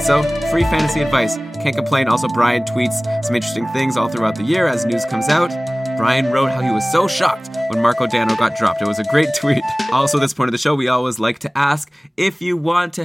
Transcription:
Already playing: 808-style bass D1, synth keys E3 A3 D4 E4, string section E3 E4 D5
0.04 synth keys E3, violin section D5, flute E5, closed hi-hat
0.23 synth keys D4, flute D5, closed hi-hat
0.29 closed hi-hat
0.36 closed hi-hat
0.42 synth keys E4, flute E5, closed hi-hat
0.60 808-style bass D1, synth keys A3, violin section E5, flute A5, kick, open hi-hat
0.79 synth keys E3, snare, closed hi-hat
0.89 cross-stick
0.98 synth keys D4, flute D5
1.17 synth keys E3, flute E5
1.35 synth keys D4
1.54 synth keys A2, flute E5, closed hi-hat
1.73 synth keys A3, flute D5, closed hi-hat
1.92 synth keys C4, flute E5, closed hi-hat
2.10 synth keys E3, flute A5, closed hi-hat
2.29 synth keys A2, closed hi-hat
2.48 synth keys A3, flute E5
2.67 synth keys A2, closed hi-hat
2.86 synth keys A3, closed hi-hat
3.04 synth keys A2, flute E5, closed hi-hat
3.23 synth keys A3, flute D5, closed hi-hat
3.42 synth keys C4, flute E5, closed hi-hat
3.60 synth keys E3, flute A5
3.79 synth keys A2, closed hi-hat
3.98 synth keys A3, flute D5
4.17 synth keys A2, flute E5, closed hi-hat
4.36 synth keys A3, closed hi-hat
4.54 synth keys C3, flute E5, closed hi-hat
4.73 synth keys C4, flute D5, closed hi-hat
4.91 synth keys C5, flute E5, closed hi-hat
5.10 synth keys G3, flute G5, closed hi-hat
5.29 synth keys C3, snare, closed hi-hat
5.48 synth keys C4, flute E5
5.67 synth keys C3, closed hi-hat
5.86 synth keys C4, closed hi-hat
6.04 synth keys C3, flute E5
6.23 synth keys C4, flute D5
6.42 synth keys C5, flute E5
6.61 synth keys G3, flute G5
6.79 synth keys C3
6.98 synth keys C4, flute D5
7.17 synth keys C3, flute E5
7.35 synth keys C4
7.54 flute E5, closed hi-hat
7.73 flute D5, closed hi-hat
7.92 flute E5, closed hi-hat
8.10 flute A5, closed hi-hat
8.29 snare, closed hi-hat
8.39 cross-stick
8.48 flute E5
8.67 closed hi-hat
8.86 closed hi-hat
9.04 flute E5, closed hi-hat
9.23 flute D5, open hi-hat
9.42 flute E5, closed hi-hat
9.61 flute A5
9.79 snare, closed hi-hat
9.89 cross-stick
9.98 flute D5
10.17 flute E5, closed hi-hat

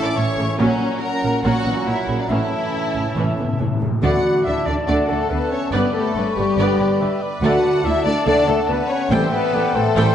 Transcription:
Already playing: trombone section A2 E3, french horn section C#4 E4, clarinet C#4, cor anglais E5, flute section A5
0.03 violin section D5 D6
0.16 double bass section A1, trombone section A2 E3, cello section A2, viola section E3 C#4, french horn section C#4 E4, violin section C#5 C#6
0.38 double bass section A1, cello section A2, viola section C#3 A3
0.58 double bass section A#1, trombone section A#2 F#3, cello section A#2, viola section F#3 C#4, clarinet C#4, violin section C#4 C#5, french horn section C#4, cor anglais F#5, flute section A#5
1.01 trombone section A#2 F#3, clarinet C#4, french horn section C#4, violin section A#4 A#5, cor anglais F#5, flute section A#5
1.23 double bass section A#1, cello section A#2, viola section C#3 A#3
1.43 double bass section A#1, cello section A#2, trombone section A#2 F#3, viola section F#3 C#4, clarinet C#4, french horn section C#4, violin section F#4 F#5, cor anglais F#5, flute section A#5
1.65 double bass section A#1, cello section A#2, viola section E3 B3
1.86 double bass section A#1, cello section A#2, viola section F#3 C#4, violin section E4 E5
2.08 double bass section A#1, cello section A#2, viola section C#3 A#3
2.21 violin section D4 D5
2.29 double bass section A1, trombone section A2 E3, cello section A2, timpani A2, viola section E3 C#4, french horn section A3 C#4, clarinet C#4, violin section E4 E5, cor anglais E5, flute section A5
2.37 timpani A2
2.54 timpani A2
2.61 timpani A2
2.69 timpani A2
2.76 timpani A2
2.85 timpani A2
2.92 double bass section A1, timpani A2, cello section A2, viola section C#3 A3
3.00 timpani A2
3.06 timpani A2
3.14 double bass section A1, timpani A2, cello section A2, viola section E3 C#4
3.22 timpani A2
3.28 timpani A2
3.36 double bass section A1, timpani A2, cello section A2, viola section D3 B3
3.44 timpani A2
3.53 timpani A2
3.59 double bass section A1, cello section A2, timpani A2, viola section E3 C#4
3.67 timpani A2
3.74 timpani A2
3.81 double bass section A1, cello section A2, timpani A2, viola section C#3 A3
3.90 timpani A2
4.02 double bass section D2, trombone section D3 A3, cello section D3, timpani D3, french horn section F#4, viola section A4 D5, cor anglais D5, clarinet F#5, violin section F#5, flute section B5
4.23 cor anglais D5
4.44 double bass section D2, cello section D3, french horn section E4, viola section A4 D5, clarinet E5, violin section E5, flute section A5
4.66 double bass section D2, cello section D3, french horn section D4, viola section A4 D5, clarinet D5, violin section D5
4.86 double bass section D2, trombone section D3 A3, cello section D3, french horn section D4, violin section F#4 D5, viola section A4 D5, clarinet D5, cor anglais F#5, flute section A5
5.08 double bass section D2, cello section D3, french horn section A3, clarinet A4, violin section A4, viola section A4 D5
5.29 double bass section D2, cello section D3, french horn section B3, viola section A4 D5, violin section A4 B4, clarinet B4, cor anglais E5, flute section A5
5.51 french horn section C#4, clarinet C#5, violin section C#5
5.72 double bass section G1, cello section G2, trombone section D3 B3, french horn section B3, violin section G4 B4, viola section B4 D5, clarinet B4, cor anglais D5, flute section B5
5.93 french horn section A3, clarinet A4, violin section A4
6.14 double bass section G1, cello section G2, violin section B4, viola section B4 D5, cor anglais C#5, flute section C#6
6.35 double bass section G1, cello section G2, french horn section G3, violin section G4, clarinet G4, cor anglais B4, viola section B4 D5
6.57 double bass section G1, cello section G2, trombone section D3 B3, cor anglais B4, viola section B4 D5, violin section D5, flute section D6
6.79 double bass section G1, cello section G2, viola section B4 D5, flute section B5
7.00 double bass section G1, cello section G2, violin section B4, viola section B4 D5, cor anglais E5
7.22 cor anglais D5
7.42 double bass section D2, cello section D2, timpani D3, trombone section D3 A3, french horn section F#4, viola section A4 D5, clarinet F#5, violin section F#5, flute section A5
7.84 double bass section D2, cello section D2, french horn section E4, viola section A4 D5, violin section A4 E5, clarinet E5
8.04 double bass section D2, cello section D2, french horn section D4, viola section A4 D5, clarinet D5, violin section D5
8.26 double bass section D2, cello section D2, trombone section D3 A3, french horn section D4, viola section A4 D5, clarinet D5, violin section D5, cor anglais F#5
8.47 double bass section D2, cello section D2, french horn section A3, viola section A4 D5, clarinet A4, violin section A4
8.69 double bass section D2, cello section D2, french horn section B3, viola section A4 D5, clarinet B4, violin section B4, cor anglais F#5
8.89 french horn section C#4, violin section C#5, clarinet C#5
9.10 double bass section A1, timpani A2, cello section A2, trombone section E3 G3, french horn section C4, violin section A4 C5, viola section A4 G5, clarinet C5, cor anglais E5, flute section G5
9.33 french horn section B3, violin section B4, clarinet B4
9.53 double bass section A1, cello section A2, viola section A4 G5, cor anglais D5
9.74 double bass section A1, cello section A2, french horn section A3, clarinet A4, violin section A4, viola section A4 G5, cor anglais C5
9.95 double bass section A1, cello section A2, trombone section E3 G3, viola section A4 G5, violin section C5, cor anglais C5, flute section C6

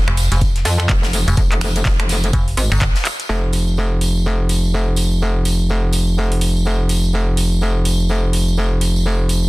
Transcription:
0.08 fm bass F1, finger snap
0.17 open hi-hat, tambourine
0.32 fm bass F1, snare, closed hi-hat, tambourine
0.41 kick, closed hi-hat, tambourine
0.56 snare, closed hi-hat
0.65 wobble bass F2, snare, open hi-hat, tambourine
0.80 finger snap, closed hi-hat, tambourine
0.89 wobble bass F1, kick, clap, closed hi-hat, tambourine
1.03 snare, tambourine
1.13 open hi-hat, tambourine
1.28 fm bass F1, closed hi-hat, tambourine
1.37 wobble bass F1, kick, closed hi-hat, tambourine
1.52 wobble bass F1, clap, closed hi-hat
1.61 finger snap, open hi-hat, tambourine
1.76 closed hi-hat, tambourine
1.85 kick, snare, clap, closed hi-hat, tambourine
2.00 wobble bass F1, finger snap, closed hi-hat
2.09 snare, open hi-hat, tambourine
2.23 closed hi-hat, tambourine
2.33 fm bass F1, kick, closed hi-hat, tambourine
2.48 open hi-hat
2.57 wobble bass G#1, open hi-hat, tambourine
2.72 fm bass G1, finger snap, closed hi-hat, tambourine
2.81 kick, clap, closed hi-hat, tambourine
2.95 snare, closed hi-hat, tambourine
3.05 clap, closed hi-hat, open hi-hat, tambourine
3.20 closed hi-hat, tambourine
3.29 wobble bass F1, tambourine
3.53 open hi-hat, tambourine
3.67 tambourine
3.77 tambourine
4.01 open hi-hat, tambourine
4.16 tambourine
4.26 tambourine
4.49 open hi-hat, tambourine
4.64 tambourine
4.73 tambourine
4.96 open hi-hat, tambourine
5.11 tambourine
5.21 tambourine
5.45 open hi-hat, tambourine
5.59 tambourine
5.69 tambourine
5.93 open hi-hat, tambourine
6.07 tambourine
6.18 tambourine
6.32 open hi-hat
6.41 open hi-hat, tambourine
6.57 tambourine
6.65 tambourine
6.89 open hi-hat, tambourine
7.04 tambourine
7.13 tambourine
7.37 open hi-hat, tambourine
7.52 tambourine
7.61 tambourine
7.85 open hi-hat, tambourine
8.00 tambourine
8.09 tambourine
8.33 open hi-hat, tambourine
8.48 tambourine
8.57 tambourine
8.81 open hi-hat, tambourine
8.96 tambourine
9.06 tambourine
9.29 open hi-hat, tambourine
9.43 tambourine

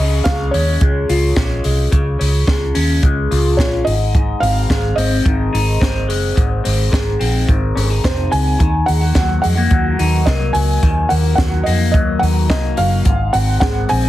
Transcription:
Already playing: clean electric guitar C#3 C#4, felt piano D#5
0.00 fingered electric bass C#2
0.24 clean electric guitar G#3, felt piano F5, kick, snare, closed hi-hat
0.51 fingered electric bass D#2, clean electric guitar C#4, felt piano C#5, open hi-hat
0.81 fingered electric bass C#2, clean electric guitar G#3, kick, closed hi-hat
1.09 fingered electric bass C#2, clean electric guitar F4, open hi-hat
1.36 fingered electric bass A#1, clean electric guitar C#4, kick, snare, closed hi-hat
1.64 fingered electric bass C2, clean electric guitar G#3, open hi-hat
1.92 fingered electric bass C#2, clean electric guitar C#3, kick, closed hi-hat
2.19 fingered electric bass C#2, clean electric guitar C#4, open hi-hat
2.47 clean electric guitar G#3, kick, snare, closed hi-hat
2.75 fingered electric bass D#2, clean electric guitar C#4, open hi-hat
3.03 fingered electric bass C#2, clean electric guitar G#3, kick, closed hi-hat
3.31 fingered electric bass C#2, clean electric guitar F4, open hi-hat
3.57 fingered electric bass A#1, clean electric guitar C#4, felt piano C#5, kick, snare, closed hi-hat
3.85 fingered electric bass G#1, clean electric guitar G#2, felt piano D#5, open hi-hat
4.15 clean electric guitar G#2, kick, closed hi-hat
4.40 fingered electric bass G#1, clean electric guitar C4, felt piano F5, open hi-hat
4.70 fingered electric bass G#1, clean electric guitar G#3, kick, snare, closed hi-hat
4.96 fingered electric bass G#1, clean electric guitar C4, felt piano D#5, open hi-hat
5.25 fingered electric bass G#1, clean electric guitar D#3, kick, closed hi-hat
5.53 fingered electric bass G#1, clean electric guitar D#4, open hi-hat
5.80 fingered electric bass G#1, clean electric guitar C4, kick, snare, closed hi-hat
6.08 fingered electric bass F#1, clean electric guitar G#3, open hi-hat
6.36 fingered electric bass G#1, clean electric guitar G#2, kick, closed hi-hat
6.64 fingered electric bass G#1, clean electric guitar C4, open hi-hat
6.91 clean electric guitar G#3, kick, snare, closed hi-hat
7.19 fingered electric bass A#1, clean electric guitar C4, open hi-hat
7.48 fingered electric bass G#1, clean electric guitar D#3, kick, closed hi-hat
7.76 fingered electric bass G#1, clean electric guitar C#4, open hi-hat
7.90 clean electric guitar D#4
8.04 fingered electric bass F1, clean electric guitar C4, felt piano C5, kick, snare, closed hi-hat
8.31 fingered electric bass C#2, clean electric guitar G#3, felt piano G#5, open hi-hat
8.59 fingered electric bass D#2, clean electric guitar D#3, kick, closed hi-hat
8.86 fingered electric bass D#2, clean electric guitar G#3, felt piano F#5, open hi-hat
9.01 clean electric guitar A#3
9.15 fingered electric bass D#2, clean electric guitar F#3, kick, snare, closed hi-hat
9.42 fingered electric bass F2, clean electric guitar G#3, felt piano F#5, open hi-hat
9.57 clean electric guitar A#3
9.71 fingered electric bass D#2, clean electric guitar F#3, kick, closed hi-hat
9.99 fingered electric bass D#2, clean electric guitar D#4, open hi-hat
10.25 fingered electric bass C2, clean electric guitar A#3, felt piano D#5, kick, snare, closed hi-hat
10.53 fingered electric bass C#2, clean electric guitar F#3, felt piano G#5, open hi-hat
10.83 fingered electric bass D#2, clean electric guitar D#3, kick, closed hi-hat
11.09 fingered electric bass D#2, clean electric guitar A#3, felt piano F#5, open hi-hat
11.35 fingered electric bass D#2, clean electric guitar F#3, felt piano F#5, kick, snare, closed hi-hat
11.63 fingered electric bass F2, clean electric guitar A#3, felt piano D#5, open hi-hat
11.92 fingered electric bass D#2, clean electric guitar F#3, felt piano D#5, kick, closed hi-hat
12.19 fingered electric bass D#2, clean electric guitar D#4, felt piano F#5, open hi-hat
12.50 fingered electric bass C2, clean electric guitar A#3, felt piano D#5, kick, snare, closed hi-hat
12.77 fingered electric bass F#1, clean electric guitar F#3, felt piano F5, open hi-hat
13.05 fingered electric bass G#1, clean electric guitar G#2, kick, closed hi-hat
13.33 fingered electric bass G#1, clean electric guitar C4, felt piano F#5, open hi-hat
13.60 fingered electric bass G#1, clean electric guitar G#3, felt piano F#5, kick, snare, closed hi-hat
13.89 fingered electric bass A#1, clean electric guitar C4, felt piano G#5, open hi-hat

